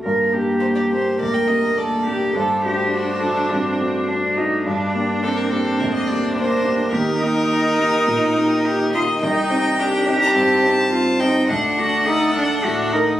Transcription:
0.03 grand piano G2, viola A#3, cello A#4
0.33 grand piano A#3 D4 G4, cello G4
0.60 violin C5
0.75 violin D5
0.91 grand piano A#3 D4 G4, violin C5
1.19 grand piano D2, viola A#3, cello A#4, violin D5
1.34 violin G5
1.48 grand piano A#3 D4 G4, violin D#5
1.77 viola A#3, cello A4, violin D5
2.07 grand piano A#3 D4 G4, cello G4
2.35 grand piano G2, viola D4, cello A4, violin C5
2.65 grand piano A3 D4 F#4, cello G4
2.93 cello F#4
3.23 grand piano A3 D4 F#4, cello A4
3.51 grand piano G2, cello C4
3.80 grand piano A3 D4 F#4
4.09 cello D4
4.37 grand piano A3 D4 F#4, cello D#4
4.65 grand piano G2, viola D4, cello D4
4.94 grand piano A#3 D4 G4
5.23 cello C4, violin A4
5.37 violin A#4
5.50 grand piano A#3 D4 G4, violin A4
5.79 grand piano D2, viola D4, violin A#4
5.93 violin D#5
6.07 grand piano A#3 D4 G4, violin D5
6.34 cello A#3, violin C5
6.64 grand piano A#3 D4 G4
6.92 grand piano D#2, viola D#4, cello G4, violin A#4
7.21 grand piano A#3 D#4 G4, cello D#4
7.79 grand piano A#3 D#4 G4
8.07 grand piano A#2
8.37 grand piano A#3 D#4 G4
8.65 cello G4
8.93 grand piano A#3 D#4 G4, cello F4, violin D#5
9.21 grand piano C2, viola D#4, cello D#4, violin G5
9.50 grand piano C4 D#4 G4
9.79 viola D4, cello G4
10.07 grand piano C4 D#4 G4, cello G4
10.22 violin A#5
10.35 grand piano G2, viola C4, violin A5
10.63 grand piano C4 D#4 G4
10.92 viola C4, cello F4
11.20 grand piano C4 D#4 G4, cello D#4, violin G5
11.48 grand piano D2, viola D4, cello D4, violin F#5
11.78 grand piano A3 D4, cello F#4
12.06 viola D#4, cello A4
12.35 grand piano A3 D4, viola D4
12.64 grand piano A2, viola D4, cello F#4
12.92 grand piano A3 D4, viola D#4, cello A#4

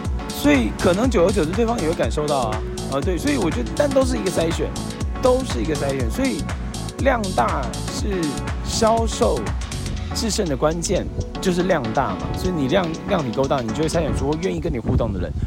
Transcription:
Already playing: string machine A3 B3 F#4 B4
0.05 fingered electric bass B1, kick, closed hi-hat, shaker
0.18 felt piano D3 F#3 A3 C#4, snare
0.29 snare, open hi-hat, high conga, shaker
0.44 fingered electric bass B1, closed hi-hat
0.54 kick, snare, clap, closed hi-hat, shaker
0.69 high conga
0.79 fingered electric bass A1, open hi-hat, shaker
0.94 snare, closed hi-hat
1.03 kick, closed hi-hat, high conga, shaker
1.18 fingered electric bass F#1, felt piano D3 F#3 A3 C#4
1.29 kick, snare, open hi-hat, shaker
1.43 fingered electric bass B1, closed hi-hat, high conga
1.54 kick, snare, clap, closed hi-hat, shaker
1.68 closed hi-hat
1.78 fingered electric bass A1, felt piano D3 F#3 A3 C#4, open hi-hat, shaker
1.93 snare, closed hi-hat, high conga
2.03 fingered electric bass B1, string machine C#5, kick, closed hi-hat, shaker
2.17 felt piano D3 F#3 A3 C#4
2.28 marimba B4, open hi-hat, high conga, shaker
2.42 fingered electric bass B1, marimba F#4, closed hi-hat
2.53 marimba F#4, kick, snare, clap, closed hi-hat, shaker
2.67 high conga
2.78 fingered electric bass A1, open hi-hat, shaker
2.92 closed hi-hat
3.02 kick, closed hi-hat, high conga, shaker
3.17 fingered electric bass F#1
3.27 open hi-hat, shaker
3.41 fingered electric bass B1, felt piano D3 F#3 A3 C#4, closed hi-hat, high conga
3.52 marimba E4, kick, snare, clap, closed hi-hat, shaker
3.66 felt piano D3 F#3 A3 C#4, closed hi-hat
3.77 fingered electric bass A1, open hi-hat, shaker
3.91 felt piano D3 F#3 A3 C#4, snare, closed hi-hat, high conga
4.02 fingered electric bass B1, marimba E4, kick, closed hi-hat, shaker
4.15 felt piano D3 F#3 A3 C#4, snare
4.26 snare, open hi-hat, high conga, shaker
4.41 fingered electric bass B1, closed hi-hat
4.51 kick, snare, clap, closed hi-hat, shaker
4.65 high conga
4.76 fingered electric bass A1, open hi-hat, shaker
4.90 snare, closed hi-hat
5.00 kick, closed hi-hat, high conga, shaker
5.15 fingered electric bass F#1, felt piano D3 F#3 A3 C#4
5.25 kick, snare, open hi-hat, shaker
5.40 fingered electric bass B1, closed hi-hat, high conga
5.50 kick, snare, clap, closed hi-hat, shaker
5.65 closed hi-hat
5.75 fingered electric bass A1, felt piano D3 F#3 A3 C#4, open hi-hat, shaker
5.89 snare, closed hi-hat, high conga
6.00 fingered electric bass B1, kick, closed hi-hat, shaker
6.14 felt piano D3 F#3 A3 C#4
6.24 open hi-hat, high conga, shaker
6.39 fingered electric bass B1, closed hi-hat
6.49 kick, snare, clap, closed hi-hat, shaker
6.64 high conga
6.74 fingered electric bass A1, open hi-hat, shaker
6.89 closed hi-hat
6.99 kick, closed hi-hat, high conga, shaker
7.13 fingered electric bass F#1
7.24 open hi-hat, shaker
7.38 fingered electric bass B1, felt piano D3 F#3 A3 C#4, closed hi-hat, high conga
7.49 kick, snare, clap, closed hi-hat, shaker
7.63 felt piano D3 F#3 A3 C#4, closed hi-hat
7.73 fingered electric bass A1, open hi-hat, shaker
7.87 felt piano D3 F#3 A3 C#4, snare, closed hi-hat, high conga
7.98 fingered electric bass B1, kick, closed hi-hat, shaker
8.12 felt piano D3 F#3 A3 C#4, snare, low conga
8.23 snare, open hi-hat, high conga, shaker
8.37 fingered electric bass B1, closed hi-hat
8.48 kick, snare, clap, closed hi-hat, shaker
8.62 high conga
8.73 fingered electric bass A1, open hi-hat, shaker
8.87 snare, closed hi-hat
8.97 kick, closed hi-hat, high conga, shaker
9.11 felt piano D3 F#3 A3 C#4
9.22 kick, open hi-hat
9.36 fingered electric bass A1, felt piano D3 F#3 A3 C#4, closed hi-hat, high conga
9.47 kick, snare, clap, closed hi-hat, shaker
9.61 snare, shaker
9.72 fingered electric bass F#1, snare, open hi-hat, shaker
9.86 snare, closed hi-hat, high conga, shaker
9.97 string machine A3 B3 F#4 B4, closed hi-hat, crash, sub drop, shaker
10.11 felt piano D3 F#3 A3 C#4
10.21 shaker
10.36 closed hi-hat
10.46 closed hi-hat, shaker
10.71 shaker
10.85 closed hi-hat
10.96 closed hi-hat, shaker
11.21 shaker
11.35 felt piano D3 F#3 A3 C#4, closed hi-hat
11.45 closed hi-hat, shaker
11.59 felt piano D3 F#3 A3 C#4, closed hi-hat
11.70 shaker
11.84 felt piano D3 F#3 A3 C#4, snare, closed hi-hat
11.95 closed hi-hat, shaker
12.08 felt piano D3 F#3 A3 C#4, snare
12.20 snare, shaker
12.34 closed hi-hat
12.45 closed hi-hat, shaker
12.69 shaker
12.84 snare, closed hi-hat
12.94 closed hi-hat, shaker
13.08 felt piano D3 F#3 A3 C#4
13.19 snare, shaker
13.33 closed hi-hat
13.44 closed hi-hat, shaker
13.58 closed hi-hat
13.68 felt piano D3 F#3 A3 C#4, shaker
13.83 snare, closed hi-hat
13.93 closed hi-hat, shaker
14.07 felt piano D3 F#3 A3 C#4
14.18 shaker
14.33 closed hi-hat
14.43 closed hi-hat, shaker

